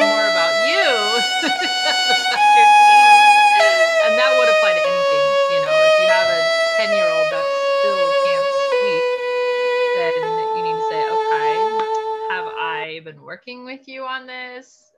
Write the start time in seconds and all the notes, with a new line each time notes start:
0.01 E5
0.82 F#5
1.58 F#5
2.38 G#5
3.60 E5
4.00 D#5
4.84 C#5
5.68 D#5
6.08 E5
6.92 D#5
7.34 C#5
8.71 B4
9.19 B4
10.22 A4